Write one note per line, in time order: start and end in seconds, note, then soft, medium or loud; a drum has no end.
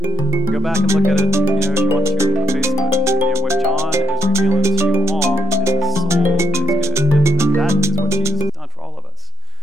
0.04 0.47 G4 medium
0.19 0.47 D3 medium
0.33 0.76 F4 medium
0.47 0.76 A3 medium
0.75 1.05 G3 medium
0.75 maracas soft
0.89 1.19 G3 medium
0.89 1.33 G4 medium
0.89 maracas medium
1.05 1.48 C5 medium
1.05 1.48 D5 medium
1.18 1.46 G4 medium
1.18 maracas soft
1.33 1.62 D4 medium
1.33 1.77 D5 medium
1.33 maracas medium
1.47 1.77 G4 medium
1.47 1.92 E5 medium
1.62 maracas medium
1.76 2.06 D4 medium
1.76 2.20 C5 medium
1.76 maracas medium
1.91 2.05 A#4 medium
1.91 2.35 D5 medium
2.06 2.49 A#4 medium
2.06 maracas medium
2.20 2.49 D4 medium
2.20 2.49 G4 medium
2.20 maracas medium
2.36 2.79 E5 medium
2.48 2.78 C4 medium
2.48 maracas medium
2.63 2.93 C4 medium
2.63 3.07 C5 medium
2.63 maracas medium
2.78 3.22 F5 medium
2.78 3.21 G5 medium
2.92 3.20 C5 medium
2.92 maracas medium
3.07 3.36 G4 medium
3.07 3.50 G5 medium
3.07 maracas medium
3.21 3.50 C5 medium
3.21 3.65 A5 medium
3.35 maracas medium
3.50 3.79 G4 medium
3.50 3.94 F5 medium
3.50 maracas medium
3.64 3.93 E5 medium
3.64 4.08 G5 medium
3.78 maracas medium
3.92 4.23 G4 medium
3.92 4.23 C5 medium
3.92 maracas medium
4.09 4.52 A5 medium
4.21 4.51 G3 medium
4.21 maracas medium
4.35 4.67 G3 medium
4.35 4.81 G4 medium
4.35 maracas medium
4.51 4.95 C5 medium
4.64 4.93 G4 medium
4.64 maracas medium
4.78 5.09 D4 medium
4.78 5.24 D5 medium
4.78 maracas medium
4.94 5.09 G4 medium
5.08 maracas medium
5.22 5.53 C4 medium
5.22 5.67 F5 medium
5.22 maracas medium
5.38 5.67 C4 medium
5.51 5.96 E5 medium
5.51 maracas medium
5.66 5.96 G4 medium
5.66 5.96 C5 medium
5.66 maracas medium
5.82 6.25 A5 medium
5.95 6.25 F3 medium
5.95 maracas medium
6.11 6.40 F3 medium
6.11 6.54 F4 medium
6.11 maracas medium
6.25 6.68 A#4 medium
6.25 6.68 C5 medium
6.39 6.67 F4 medium
6.39 maracas medium
6.54 6.83 C4 medium
6.54 maracas medium
6.68 6.83 F4 medium
6.68 7.12 D5 medium
6.83 maracas medium
6.96 7.26 D3 medium
6.96 7.40 G4 medium
6.96 maracas medium
7.11 7.40 D3 medium
7.11 7.55 A4 medium
7.26 7.69 F4 medium
7.26 maracas medium
7.40 7.69 A3 medium
7.40 7.69 D4 medium
7.40 maracas medium
7.55 7.98 A#4 medium
7.69 7.98 G3 medium
7.69 maracas medium
7.83 maracas medium
7.98 8.41 D5 medium
8.11 8.40 G4 medium
8.11 maracas medium
8.25 maracas medium
8.41 8.50 G4 medium